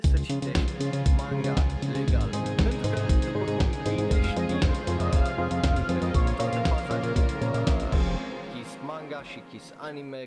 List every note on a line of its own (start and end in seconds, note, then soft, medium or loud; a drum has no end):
0.04 0.24 C#2 medium
0.04 2.06 C#3 medium
0.04 2.06 F3 medium
0.04 6.10 G#3 medium
0.04 2.06 F4 medium
0.04 6.10 G#4 medium
0.04 kick loud
0.04 closed hi-hat medium
0.17 closed hi-hat soft
0.30 0.39 C#3 medium
0.30 closed hi-hat medium
0.42 0.52 C#3 medium
0.42 closed hi-hat soft
0.55 0.65 C#2 medium
0.55 kick loud
0.55 snare loud
0.55 closed hi-hat medium
0.68 closed hi-hat soft
0.80 0.90 C#3 loud
0.80 closed hi-hat medium
0.93 1.03 C#3 medium
0.93 closed hi-hat soft
1.06 1.16 C#2 medium
1.06 kick loud
1.06 closed hi-hat medium
1.19 closed hi-hat soft
1.31 1.41 C#3 loud
1.44 1.54 C#3 loud
1.44 closed hi-hat soft
1.57 1.76 C#2 medium
1.57 kick loud
1.57 snare loud
1.57 closed hi-hat medium
1.70 closed hi-hat soft
1.82 1.92 C#3 loud
1.82 closed hi-hat medium
1.95 2.05 C#3 loud
1.95 closed hi-hat soft
2.08 2.27 G#1 loud
2.08 4.09 C3 medium
2.08 4.09 D#3 medium
2.08 4.09 D#4 medium
2.08 kick loud
2.08 closed hi-hat medium
2.21 closed hi-hat soft
2.33 2.43 G#2 medium
2.33 2.48 C4 medium
2.33 2.48 D#4 medium
2.33 2.48 G#4 medium
2.33 2.48 C5 medium
2.33 closed hi-hat medium
2.46 2.55 G#2 medium
2.46 closed hi-hat soft
2.58 2.68 G#1 medium
2.58 kick loud
2.58 snare loud
2.58 closed hi-hat medium
2.71 closed hi-hat soft
2.84 2.94 G#2 loud
2.84 3.32 C4 medium
2.84 3.32 D#4 medium
2.84 3.32 G#4 medium
2.84 3.32 C5 medium
2.84 closed hi-hat medium
2.97 3.06 G#2 medium
2.97 closed hi-hat soft
3.09 3.19 G#1 loud
3.09 kick loud
3.09 closed hi-hat medium
3.22 closed hi-hat soft
3.35 3.44 G#2 medium
3.35 3.82 C4 medium
3.35 3.83 D#4 medium
3.35 3.83 G#4 medium
3.35 3.83 C5 loud
3.47 3.57 G#2 medium
3.47 closed hi-hat soft
3.60 3.70 G#1 medium
3.60 kick loud
3.60 snare loud
3.60 closed hi-hat medium
3.73 closed hi-hat soft
3.86 3.95 G#2 medium
3.86 4.09 C4 medium
3.86 4.09 D#4 medium
3.86 4.09 G#4 medium
3.86 4.09 C5 loud
3.86 closed hi-hat medium
3.98 4.08 G#2 loud
3.98 closed hi-hat soft
4.11 4.30 F1 medium
4.11 6.12 C3 medium
4.11 7.89 F3 medium
4.11 7.89 F4 medium
4.11 4.37 F5 loud
4.11 kick loud
4.11 closed hi-hat medium
4.24 closed hi-hat soft
4.36 4.46 F2 medium
4.36 4.51 C4 medium
4.36 4.51 F4 medium
4.36 4.51 G#4 medium
4.36 4.51 C5 loud
4.36 4.50 D#5 loud
4.36 closed hi-hat medium
4.49 4.59 F2 medium
4.49 4.61 C#5 medium
4.49 closed hi-hat soft
4.62 4.71 F1 medium
4.62 5.01 C5 loud
4.62 kick loud
4.62 snare loud
4.62 closed hi-hat medium
4.75 closed hi-hat soft
4.87 4.97 F2 loud
4.87 5.35 C4 medium
4.87 5.35 F4 medium
4.87 5.35 G#4 medium
4.87 5.35 C5 medium
4.87 closed hi-hat medium
5.00 5.10 F2 loud
5.00 5.13 D#5 loud
5.00 closed hi-hat soft
5.13 5.22 F1 medium
5.13 5.48 F5 loud
5.13 kick loud
5.13 closed hi-hat medium
5.25 closed hi-hat soft
5.38 5.48 F2 loud
5.38 5.86 C4 medium
5.38 5.86 F4 medium
5.38 5.86 G#4 medium
5.38 5.86 C5 loud
5.51 5.60 F2 loud
5.51 5.98 F5 loud
5.51 closed hi-hat soft
5.64 5.83 F1 medium
5.64 kick loud
5.64 snare loud
5.64 closed hi-hat medium
5.76 closed hi-hat soft
5.89 5.99 F2 loud
5.89 6.13 C4 medium
5.89 6.13 F4 medium
5.89 6.13 G#4 medium
5.89 6.13 C5 loud
5.89 closed hi-hat medium
6.02 6.11 F2 loud
6.02 6.13 D#5 medium
6.02 closed hi-hat soft
6.14 6.34 A#1 loud
6.14 7.91 C#3 medium
6.14 7.91 A#3 medium
6.14 7.91 A#4 medium
6.14 6.38 C#5 loud
6.14 kick loud
6.14 closed hi-hat medium
6.27 closed hi-hat soft
6.40 6.49 A#2 medium
6.40 6.55 C#4 medium
6.40 6.55 F4 medium
6.40 6.55 A#4 medium
6.40 6.55 C#5 medium
6.40 7.38 F5 loud
6.40 closed hi-hat medium
6.52 6.62 A#2 medium
6.52 closed hi-hat soft
6.65 6.75 A#1 medium
6.65 kick loud
6.65 snare loud
6.65 closed hi-hat medium
6.78 closed hi-hat soft
6.91 7.00 A#2 loud
6.91 7.38 C#4 medium
6.91 7.38 F4 medium
6.91 7.38 A#4 medium
6.91 7.38 C#5 loud
6.91 closed hi-hat medium
7.03 7.13 A#2 loud
7.03 closed hi-hat soft
7.16 7.26 A#1 loud
7.16 kick loud
7.16 closed hi-hat medium
7.29 closed hi-hat soft
7.41 7.51 A#2 medium
7.41 7.89 C#4 medium
7.41 7.89 F4 medium
7.41 7.89 A#4 medium
7.41 7.89 C#5 loud
7.41 closed hi-hat soft
7.54 7.64 A#2 medium
7.54 closed hi-hat soft
7.67 7.86 A#1 loud
7.67 kick loud
7.67 snare loud
7.67 closed hi-hat medium
7.80 closed hi-hat soft
7.92 8.16 F1 medium
7.92 8.16 F3 medium
7.92 8.16 G#3 medium
7.92 8.11 C4 medium
7.92 8.16 C4 medium
7.92 8.11 F4 medium
7.92 8.11 G#4 medium
7.92 8.16 G#4 medium
7.92 8.11 C5 medium
7.92 8.16 C5 medium
7.92 kick loud
7.92 crash medium